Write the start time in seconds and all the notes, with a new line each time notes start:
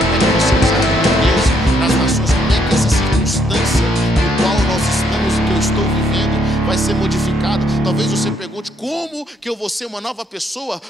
Already playing: A2 E3 C4 E4 A4 E5
0.00 E1 A3 C4 E4 A4 C5 G5, ride
0.20 A1 A3 C4 E4 A4 C5 E5, snare, ride, cowbell
0.24 A4
0.33 A1
0.40 A3 C4 E4 A4 C5 D5, ride
0.45 A2 E3
0.52 kick
0.60 G1 A2 E3 A3 C4 E4 A4 C5 G5, kick, ride, cowbell
0.64 E4 A4
0.73 snare
0.80 E4 A4 C5 E5, ride
0.84 A2 E3 A3 C4 E4
1.02 E1 A3 C4 E4 A4 C5 E5, snare, ride, cowbell
1.06 E4 A4
1.23 D1 C4 E4 A4 C5 E5, kick
1.28 A3
1.36 snare
1.45 D1 D2 A2 D3, kick, closed hi-hat
1.65 C2 C3 G3 C4, kick, closed hi-hat
1.87 C2 C3 G3 C4, snare, closed hi-hat
2.08 D1 D2 A2, closed hi-hat
2.29 D1 D2 A2 D3, kick, closed hi-hat
2.49 E1 E2 B2 E3, kick, closed hi-hat
2.70 D1 D2 A2, snare, closed hi-hat
2.92 G1 G2 D3 G3, kick, closed hi-hat
3.12 D1 D2 A2, kick, closed hi-hat
3.32 D1 D2 A2, closed hi-hat
3.53 D1 D2 A2 D3, snare, closed hi-hat
3.75 A#1 A#2 F3 A#3, kick, closed hi-hat
3.95 closed hi-hat
4.16 D2 D3 A3 D4, kick, closed hi-hat
4.38 snare, closed hi-hat
4.58 D1 D2 A2 D3, kick, closed hi-hat
4.79 D1 D2 A2 A3 F4
4.83 D3